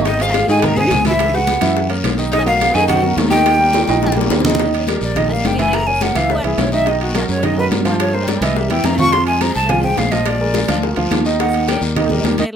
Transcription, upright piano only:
0.06 0.18 D#3 medium
0.06 0.18 D#4 medium
0.06 0.18 D#5 medium
0.21 0.44 G#3 medium
0.21 0.44 G#4 medium
0.21 0.44 C5 medium
0.49 0.72 D#3 medium
0.49 0.72 D#4 medium
0.49 0.72 D#5 medium
0.77 1.00 G#3 medium
0.77 1.00 G#4 medium
0.77 1.00 C5 medium
1.06 1.29 E3 medium
1.06 1.29 E4 medium
1.06 1.29 E5 medium
1.33 1.57 G#3 medium
1.33 1.57 G#4 medium
1.33 1.57 B4 medium
1.61 1.85 E3 medium
1.61 1.85 E4 medium
1.61 1.85 E5 medium
1.90 2.13 A#3 medium
1.90 2.13 A#4 medium
1.90 2.13 C#5 medium
2.18 2.29 D#3 medium
2.18 2.30 D#4 medium
2.18 2.30 D#5 medium
2.32 2.44 D#3 medium
2.32 2.44 D#4 medium
2.32 2.44 D#5 medium
2.45 2.69 F#3 medium
2.45 2.69 F#4 medium
2.45 2.70 A#4 medium
2.74 2.98 D#3 medium
2.74 2.98 D#4 medium
2.74 2.98 D#5 medium
3.03 3.26 F#3 medium
3.03 3.26 F#4 medium
3.03 3.27 A#4 medium
3.31 3.54 D#3 medium
3.31 3.55 D#4 medium
3.31 3.55 D#5 medium
3.59 3.83 G3 medium
3.59 3.83 G4 medium
3.59 3.83 A#4 medium
3.88 4.11 D#3 medium
3.88 4.12 D#4 medium
3.88 4.12 D#5 medium
4.16 4.40 G3 medium
4.16 4.40 G4 medium
4.16 4.40 A#4 medium
4.45 4.57 D#3 medium
4.45 4.57 D#4 medium
4.45 4.57 D#5 medium
4.58 4.82 D#3 medium
4.58 4.82 D#4 medium
4.58 4.83 D#5 medium
4.88 5.11 G3 medium
4.88 5.11 G4 medium
4.88 5.11 A#4 medium
5.16 5.28 D#3 medium
5.16 5.28 D#4 medium
5.16 5.28 D#5 medium
5.30 5.53 G3 medium
5.30 5.54 G4 medium
5.30 5.54 A#4 medium
5.59 5.82 E3 medium
5.59 5.82 E4 medium
5.59 5.82 E5 medium
5.87 6.10 A#3 medium
5.87 6.10 A#4 medium
5.87 6.11 C#5 medium
6.15 6.27 E3 medium
6.15 6.27 E4 medium
6.15 6.27 E5 medium
6.30 6.42 A#3 medium
6.30 6.42 A#4 medium
6.30 6.42 C#5 medium
6.44 6.67 E3 medium
6.44 6.67 E4 medium
6.44 6.68 E5 medium
6.72 6.84 D#3 medium
6.72 6.84 D#4 medium
6.72 6.84 D#5 medium
6.86 7.09 D#3 medium
6.86 7.10 D#4 medium
6.86 7.10 D#5 medium
7.15 7.38 F#3 medium
7.15 7.38 F#4 medium
7.15 7.38 A#4 medium
7.43 7.55 D#3 medium
7.43 7.55 D#4 medium
7.43 7.55 D#5 medium
7.57 7.81 F#3 medium
7.57 7.81 F#4 medium
7.57 7.81 A#4 medium
7.85 8.09 F3 medium
7.85 8.09 F4 medium
7.85 8.09 F5 medium
8.14 8.37 A#3 medium
8.14 8.37 A#4 medium
8.14 8.37 C#5 medium
8.42 8.54 E3 medium
8.42 8.54 E4 medium
8.42 8.54 E5 medium
8.56 8.68 G3 medium
8.56 8.68 G4 medium
8.56 8.68 A#4 medium
8.70 8.93 E3 medium
8.70 8.94 E4 medium
8.70 8.94 E5 medium
8.99 9.11 F3 medium
8.99 9.11 F4 medium
8.99 9.11 F5 medium
9.13 9.37 F3 medium
9.13 9.37 F4 medium
9.41 9.65 G#3 medium
9.41 9.65 G#4 medium
9.41 9.65 C5 medium
9.69 9.81 F3 medium
9.69 9.81 F4 medium
9.69 9.81 F5 medium
9.83 10.07 G#3 medium
9.83 10.07 G#4 medium
9.83 10.07 C5 medium
10.12 10.35 F3 medium
10.12 10.36 F4 medium
10.12 10.36 F5 medium
10.40 10.64 G#3 medium
10.40 10.64 G#4 medium
10.40 10.64 A#4 medium
10.68 10.80 F3 medium
10.68 10.80 F4 medium
10.68 10.80 F5 medium
10.82 10.94 G#3 medium
10.82 10.94 G#4 medium
10.82 10.94 A#4 medium
10.97 11.20 F3 medium
10.97 11.20 F4 medium
10.97 11.20 F5 medium
11.25 11.37 D#3 medium
11.25 11.37 D#4 medium
11.25 11.37 D#5 medium
11.40 11.63 D#3 medium
11.40 11.63 D#4 medium
11.40 11.63 D#5 medium
11.67 11.91 G3 medium
11.67 11.91 G4 medium
11.67 11.91 A#4 medium
11.96 12.08 D#3 medium
11.96 12.08 D#4 medium
11.96 12.08 D#5 medium
12.11 12.33 G3 medium
12.11 12.34 G4 medium
12.11 12.34 A#4 medium
12.39 12.48 D#3 medium
12.39 12.48 D#4 medium
12.39 12.48 D#5 medium

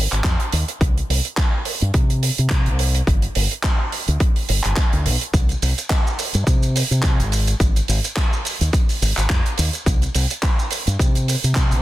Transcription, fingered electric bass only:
0.12 0.20 G#1 medium
0.24 0.34 F2 medium
0.53 0.63 D#2 medium
0.81 1.00 C2 medium
1.09 1.19 C2 medium
1.82 1.90 G2 medium
1.94 2.29 C3 medium
2.39 2.68 C3 medium
2.67 3.00 C2 medium
3.07 3.26 G1 loud
3.36 3.46 G1 medium
4.08 4.16 D2 medium
4.49 4.59 G1 medium
4.65 4.73 G1 medium
4.93 5.07 D2 medium
5.06 5.16 B1 medium
5.34 5.53 C2 loud
5.62 5.72 C2 loud
6.34 6.42 G2 medium
6.47 6.82 C3 medium
6.91 7.21 C3 medium
7.19 7.53 G#1 medium
7.60 7.79 G#1 medium
7.89 7.99 G#1 loud
8.61 8.69 D#2 medium
9.02 9.12 G#1 medium
9.17 9.25 G#1 medium
9.30 9.40 F2 medium
9.59 9.68 D#2 medium
9.86 10.06 C2 loud
10.15 10.25 C2 loud
10.87 10.95 G2 medium
11.00 11.35 C3 loud
11.44 11.74 C3 medium
11.72 11.81 C2 medium

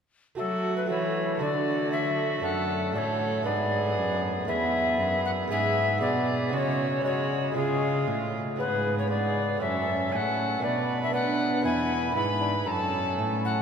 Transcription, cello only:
0.39 0.91 F#3 medium
0.90 1.42 E3 medium
1.41 2.43 D3 medium
2.43 2.96 F#2 medium
2.95 3.47 A2 medium
3.46 3.99 G#2 medium
3.97 4.48 F#2 medium
4.48 5.01 E2 medium
4.99 5.49 F#2 medium
5.50 6.03 G#2 medium
6.01 6.54 B2 medium
6.52 7.55 C#3 medium
7.55 8.09 C#3 medium
8.07 8.39 A2 medium
8.59 9.58 G#2 medium
9.62 10.14 F#2 medium
10.13 10.63 A2 medium
10.64 11.67 B2 medium
11.65 12.18 E2 medium
12.16 12.67 G#2 medium
12.67 13.20 F#2 medium
13.18 13.61 A2 medium

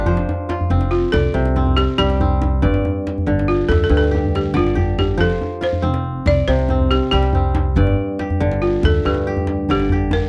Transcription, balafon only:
0.91 1.00 F4 medium
1.12 1.52 A4 loud
1.77 1.86 G4 medium
1.98 2.43 G4 medium
3.48 3.70 F4 medium
3.69 3.82 A4 loud
3.84 3.96 A4 medium
3.97 4.11 A4 loud
4.36 4.57 G4 medium
4.57 5.00 F4 medium
4.99 5.20 G4 medium
5.21 5.64 A4 medium
5.64 6.29 C5 medium
6.27 6.37 D5 loud
6.48 6.92 C5 loud
6.91 7.00 G4 medium
7.11 7.57 G4 medium
8.62 8.85 F4 medium
8.85 9.07 A4 loud
9.06 9.70 G4 medium
9.71 10.15 G4 medium
10.13 10.28 A#4 medium

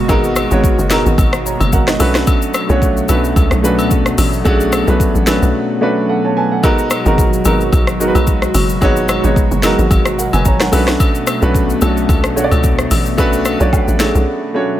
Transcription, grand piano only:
0.00 0.08 G#3 medium
0.00 0.09 B3 medium
0.00 0.09 D#4 medium
0.00 0.10 F#4 medium
0.00 0.10 A#4 loud
0.00 2.01 B4 loud
0.00 0.53 C#5 medium
0.08 0.42 G#3 loud
0.08 0.42 B3 loud
0.08 0.42 D#4 loud
0.08 0.43 F#4 loud
0.08 0.43 A#4 loud
0.51 0.83 G#3 medium
0.51 0.83 B3 medium
0.51 0.84 D#4 medium
0.51 0.84 F#4 medium
0.51 0.84 C#5 loud
0.90 1.35 G#3 medium
0.90 1.35 B3 medium
0.90 1.36 D#4 medium
0.90 1.18 F#4 medium
0.90 1.19 A#4 medium
1.45 1.72 C#5 medium
1.45 1.71 A#5 medium
1.73 1.87 A#4 medium
1.73 1.87 F#5 medium
1.88 1.99 F#4 medium
1.88 2.14 D#5 medium
1.99 2.54 A3 medium
1.99 2.54 C#4 medium
1.99 2.55 D4 medium
1.99 2.55 F#4 medium
1.99 2.55 B4 loud
2.69 3.01 A3 medium
2.69 3.02 C#4 medium
2.69 3.02 D4 medium
2.69 3.02 F#4 medium
2.69 3.02 C#5 loud
3.08 3.53 A3 medium
3.08 3.54 C#4 medium
3.08 3.54 D4 medium
3.08 3.54 F#4 medium
3.08 3.54 B4 medium
3.63 4.30 A3 medium
3.63 4.30 C#4 medium
3.63 4.30 D4 medium
3.63 4.30 F#4 medium
3.63 4.31 B4 loud
4.44 4.78 A3 loud
4.44 4.79 C#4 loud
4.44 4.79 D4 loud
4.44 4.79 F#4 loud
4.44 4.79 G#4 loud
4.87 5.19 A3 medium
4.87 5.20 C#4 medium
4.87 5.20 D4 medium
4.87 5.20 F#4 medium
4.87 5.20 B4 loud
5.26 5.72 A3 medium
5.26 5.72 C#4 medium
5.26 5.72 D4 medium
5.26 5.72 F#4 medium
5.26 5.72 B4 medium
5.81 6.48 A3 medium
5.81 6.48 C#4 medium
5.81 6.48 D4 medium
5.81 6.49 F#4 medium
5.81 6.10 B4 loud
5.81 6.07 D5 medium
6.09 6.24 A4 medium
6.09 6.35 F#5 medium
6.24 6.36 C#5 medium
6.24 6.35 A5 medium
6.37 6.51 B4 medium
6.37 6.51 G#5 medium
6.37 6.62 A5 medium
6.52 6.78 A4 medium
6.52 6.77 F#5 medium
6.63 6.97 G#3 loud
6.63 6.97 B3 loud
6.63 6.97 D#4 loud
6.63 6.97 F#4 loud
6.63 6.97 A#4 loud
7.05 7.38 G#3 medium
7.05 7.38 B3 medium
7.05 7.38 D#4 medium
7.05 7.38 F#4 medium
7.05 7.39 A#4 loud
7.45 7.90 G#3 medium
7.45 7.90 B3 medium
7.45 7.90 D#4 medium
7.45 7.91 F#4 medium
7.45 7.91 A#4 medium
7.99 8.66 G#3 medium
7.99 8.66 B3 medium
7.99 8.67 D#4 medium
7.99 8.67 F#4 medium
7.99 8.08 A#4 medium
8.08 8.70 B4 medium
8.81 9.15 G#3 loud
8.81 9.15 B3 loud
8.81 9.15 D#4 loud
8.81 9.15 F#4 loud
8.81 9.16 C#5 loud
9.23 9.56 G#3 medium
9.23 9.56 B3 medium
9.23 9.56 D#4 medium
9.23 9.57 F#4 medium
9.23 9.57 C#5 medium
9.63 10.08 G#3 medium
9.63 10.08 B3 medium
9.63 10.09 D#4 medium
9.63 10.09 F#4 medium
9.63 10.09 A#4 medium
10.18 10.33 A#4 medium
10.18 10.33 F#5 medium
10.33 10.45 B4 medium
10.33 10.45 G#5 medium
10.46 10.60 C#5 medium
10.46 10.60 A#5 medium
10.61 10.87 A#4 medium
10.61 10.87 F#5 medium
10.72 11.27 A3 medium
10.72 11.27 C#4 medium
10.72 11.27 D4 medium
10.72 11.28 F#4 medium
10.72 11.28 B4 loud
11.42 11.74 A3 medium
11.42 11.74 C#4 medium
11.42 11.75 D4 medium
11.42 11.75 F#4 medium
11.42 11.75 B4 loud
11.81 12.26 A3 medium
11.81 12.26 C#4 medium
11.81 12.27 D4 medium
11.81 12.27 F#4 medium
11.81 12.27 A4 medium
12.36 13.03 A3 medium
12.36 13.03 D4 medium
12.36 13.03 F#4 medium
12.36 12.44 C#5 medium
12.44 13.07 D5 medium
13.18 13.51 A3 loud
13.18 13.51 C#4 loud
13.18 13.52 D4 loud
13.18 13.52 F#4 loud
13.18 13.52 B4 loud
13.60 13.92 A3 medium
13.60 13.93 D4 medium
13.60 13.93 F#4 medium
13.60 13.92 C#5 medium
13.60 13.93 D5 medium
13.99 14.44 A3 medium
13.99 14.45 C#4 medium
13.99 14.45 D4 medium
13.99 14.45 F#4 medium
13.99 14.45 G#4 medium
14.54 14.80 A3 medium
14.54 14.80 C#4 medium
14.54 14.80 D4 medium
14.54 14.80 F#4 medium
14.54 14.80 C#5 medium

